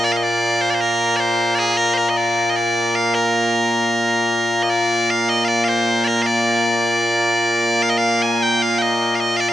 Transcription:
Already playing: A#2 A#3
0.04 D5
0.12 F5
0.16 D#5
0.24 D5
0.61 C5
0.70 D5
0.74 C5
0.81 A#4
1.16 C5 D5
1.55 D5
1.59 G#4
1.77 A#4
1.94 A#4 C5
2.09 D#5
2.17 D5
2.50 D#5
2.56 D5
2.95 F5
3.15 A#4
4.63 D#5
4.70 D5
5.10 F5
5.29 D#5
5.45 D5 F5
5.64 F5
5.68 C5
6.04 A#4 D5
6.22 D5 F5
7.82 F5
7.89 D#5
7.97 F5
8.22 G#5
8.43 G5
8.62 F5
8.78 D#5 G5
9.15 F5
9.20 D#5
9.36 D5 F5
9.49 F5

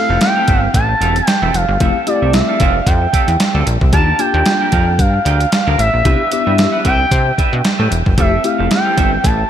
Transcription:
Already playing: A3 C4 E4 A4 F5
0.09 F1 C4 G4 A4 F5
0.21 G5, muted clean electric guitar stroke, snare, closed hi-hat
0.36 C4 G4 A4 F5
0.48 G1 C4 G4 A4 E5, kick, closed hi-hat
0.63 muted clean electric guitar stroke
0.74 A1 A5, muted clean electric guitar stroke, kick, closed hi-hat
0.89 muted clean electric guitar stroke
1.01 E1 C4 G4 A4 F5, closed hi-hat
1.16 muted clean electric guitar stroke, closed hi-hat
1.27 G5, muted clean electric guitar stroke, snare, closed hi-hat
1.42 E1 C4 G4 A4 E5
1.54 F1 F5, muted clean electric guitar stroke, closed hi-hat
1.69 G1, muted clean electric guitar stroke
1.80 F1 A3 C4 E4 G4 A4 E5, kick, closed hi-hat
2.07 A3 C4 E4 G4 D5, muted clean electric guitar stroke, closed hi-hat
2.22 C2 C4 G4 A4 E5
2.33 E5, muted clean electric guitar stroke, snare, closed hi-hat
2.49 C4 G4 A4 F5
2.60 F1 C4 G4 A4 E5 F5, kick, closed hi-hat
2.75 muted clean electric guitar stroke
2.87 F2 G5, muted clean electric guitar stroke, kick, closed hi-hat
3.02 muted clean electric guitar stroke
3.13 C4 G4 A4 E5, kick, closed hi-hat
3.28 E2, muted clean electric guitar stroke, closed hi-hat
3.40 muted clean electric guitar stroke, snare, closed hi-hat
3.54 D2 C4 G4 A4 E5
3.66 A#1, muted clean electric guitar stroke, closed hi-hat
3.81 C2, muted clean electric guitar stroke, kick
3.92 D#2 A#3 D4 F4 G4 A#4 F5 A5, kick, closed hi-hat
4.19 A#3 D4 F4 G4 G5, muted clean electric guitar stroke, closed hi-hat
4.34 D#2 D4 G4 A#4 G5
4.46 muted clean electric guitar stroke, snare, closed hi-hat
4.61 D4 G4 A#4 G5
4.72 F2 D4 G4 A#4 F5, kick, closed hi-hat
4.87 muted clean electric guitar stroke
4.99 G2 F5, muted clean electric guitar stroke, kick, closed hi-hat
5.14 muted clean electric guitar stroke
5.25 D2 D4 G4 A#4 G5, closed hi-hat
5.40 muted clean electric guitar stroke, closed hi-hat
5.52 muted clean electric guitar stroke, snare, closed hi-hat
5.67 D2 D4 G4 A#4 F5
5.78 A1 E5, muted clean electric guitar stroke, closed hi-hat
5.93 A#1, muted clean electric guitar stroke
6.05 C2 B3 D4 E4 G4 B4 E5, kick, closed hi-hat
6.31 B3 D4 E4 G4, muted clean electric guitar stroke, closed hi-hat
6.46 G2 D4 G4 B4 E5
6.58 muted clean electric guitar stroke, snare, closed hi-hat
6.72 D4 G4 B4 F#5
6.84 C2 D4 G4 B4 E5 G5, kick, closed hi-hat
6.99 muted clean electric guitar stroke
7.11 C3, muted clean electric guitar stroke, kick, closed hi-hat
7.26 muted clean electric guitar stroke
7.38 D4 G4 B4 E5, kick, closed hi-hat
7.53 B2, muted clean electric guitar stroke
7.64 muted clean electric guitar stroke, snare, closed hi-hat
7.79 A2 D4 G4 B4 E5
7.91 E1, muted clean electric guitar stroke, closed hi-hat
8.06 F#1, muted clean electric guitar stroke, kick
8.17 F1 A3 C4 E4 G4 A4 E5, kick, closed hi-hat
8.44 A3 C4 E4 G4 F5, muted clean electric guitar stroke, closed hi-hat
8.58 F1 C4 G4 A4 F5
8.70 G5, muted clean electric guitar stroke, snare, closed hi-hat
8.85 C4 G4 A4 F5
8.96 G1 C4 G4 A4 E5, kick, closed hi-hat
9.12 muted clean electric guitar stroke
9.23 A1 A5, muted clean electric guitar stroke, kick, closed hi-hat
9.38 muted clean electric guitar stroke

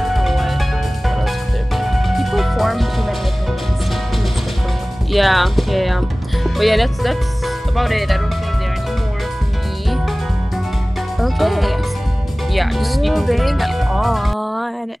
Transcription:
Already playing: F#1 F#4 A4 C#5
0.00 F#5
0.05 closed hi-hat
0.10 F#5
0.15 F#5, kick, closed hi-hat, low conga
0.24 F#5, cross-stick
0.29 C#2 F#5
0.37 F#4 A4 C#5 F#5, closed hi-hat, low conga
0.47 F#5, closed hi-hat
0.51 high conga
0.60 C#5 G#5, kick, cross-stick, closed hi-hat
0.72 A4 F#5, high conga
0.83 closed hi-hat, low conga
0.94 closed hi-hat
1.04 B1 D#4 F#4 B4 F#5, kick, closed hi-hat
1.17 high conga
1.26 B4 G#5, cross-stick, closed hi-hat
1.38 closed hi-hat
1.49 kick, closed hi-hat
1.71 B1 D#4 F#4 A4 B4 F#5, cross-stick, closed hi-hat, low conga
1.80 F#5, closed hi-hat
1.86 F#5
1.93 F#5, kick, closed hi-hat, low conga
2.01 F#2 F#5, cross-stick
2.09 F#5
2.15 F#5, closed hi-hat, low conga
2.24 D#4 F#4 B4 F#5, closed hi-hat, high conga
2.37 B4 E5, kick, cross-stick, closed hi-hat
2.50 high conga
2.59 F#4 D#5, closed hi-hat, low conga
2.66 D#5, closed hi-hat
2.74 D#5
2.80 B1 D#4 F#4 B4 D#5, kick, snare
2.89 D#5, snare
2.94 D#5, high conga
3.03 D#5
3.12 D#5, snare
3.19 D#5
3.24 D#5, kick, snare
3.33 D#5
3.40 D#5
3.46 B1 D#4 F#4 B4 D#5, low conga
3.56 D#5, snare
3.62 D#5
3.68 D#5, kick, low conga
3.79 F#2 D#5, snare
3.86 G#1 F#4 D#5, snare
3.91 D#4 B4 D#5, low conga
4.12 A1, kick, snare
4.24 snare, high conga
4.35 B1, snare, high conga, low conga
4.47 snare
4.57 B1 D#4 F#4 B4, kick, closed hi-hat
4.68 cross-stick
4.79 closed hi-hat
4.91 closed hi-hat, high conga
5.01 kick, closed hi-hat, low conga
5.12 cross-stick
5.23 B1 D#4 F#4 B4, closed hi-hat, low conga
5.35 closed hi-hat
5.45 kick, snare
5.56 B1, snare
5.67 D#4 F#4 B4, high conga, low conga
5.78 high tom
5.89 kick, mid tom
6.10 floor tom, low conga
6.22 floor tom
6.33 E2 E4 G#4 B4, kick, crash
6.44 high conga
6.55 C#5, cross-stick, closed hi-hat
6.66 E4 G#4 C#5, closed hi-hat
6.77 B1, kick, closed hi-hat
6.89 high conga
6.99 B1 B4, closed hi-hat, low conga
7.11 E4 G#4 B4, closed hi-hat
7.21 kick, cross-stick, closed hi-hat, high conga
7.42 E4 G#4 B4, cross-stick, closed hi-hat
7.55 closed hi-hat
7.65 C#2, kick, closed hi-hat
7.77 E4 G#4 C#5
7.86 D#5, closed hi-hat, low conga
7.98 closed hi-hat
8.08 E2 E4 G#4 C#5 E5, kick, closed hi-hat
8.22 high conga
8.31 E5, cross-stick, closed hi-hat
8.38 C#5 E5
8.43 E4 G#4, closed hi-hat
8.47 E5
8.53 B1 E5, kick, closed hi-hat
8.62 E5
8.66 E5, high conga
8.76 B1 E5, closed hi-hat, low conga
8.85 E4 G#4 B4 E5, closed hi-hat
8.97 kick, cross-stick, closed hi-hat, high conga
9.19 E4 G#4 B4, cross-stick, closed hi-hat
9.31 closed hi-hat
9.41 D2, kick, closed hi-hat
9.53 E4 G#4 B4
9.62 closed hi-hat, low conga
9.75 closed hi-hat
9.85 D#2 D#4 F#4 B4, kick, closed hi-hat
9.98 high conga
10.08 G#4, cross-stick, closed hi-hat
10.19 D#4 F#4 B4, closed hi-hat
10.29 F#2, kick, closed hi-hat
10.51 F#2 F#4, closed hi-hat, low conga
10.63 D#4 F#4 A4, closed hi-hat
10.73 kick, cross-stick, closed hi-hat, high conga
10.96 D#4 F#4 B4, cross-stick, closed hi-hat
11.08 closed hi-hat
11.18 E2, kick, closed hi-hat
11.30 D#4 F#4 A4
11.40 A4, closed hi-hat, low conga
11.52 closed hi-hat
11.62 G2 D4 G4 B4, kick, closed hi-hat
11.74 high conga
11.83 B4, cross-stick, closed hi-hat, high conga
11.95 D4 G4 B4, closed hi-hat, low conga
12.06 D2, kick, closed hi-hat
12.18 high conga
12.27 D2, closed hi-hat, low conga
12.39 D4 G4 B4, cross-stick, closed hi-hat, high conga
12.49 kick, closed hi-hat, high conga
12.71 C#2 D4 G4 B4, cross-stick, closed hi-hat
12.83 closed hi-hat
12.93 D2, kick, closed hi-hat
13.06 D4 G4 B4
13.15 E2, closed hi-hat, low conga
13.26 closed hi-hat
13.37 E2 E4 G#4 B4 E5, kick, closed hi-hat
13.49 high conga
13.60 F#5, cross-stick, closed hi-hat
13.71 E4 G#4 B4, closed hi-hat
13.79 B1 F#5, kick, closed hi-hat
13.94 high conga
14.02 B1 E5, closed hi-hat, low conga
14.14 E4 G#4 C#5, closed hi-hat
14.25 kick, cross-stick, closed hi-hat, high conga

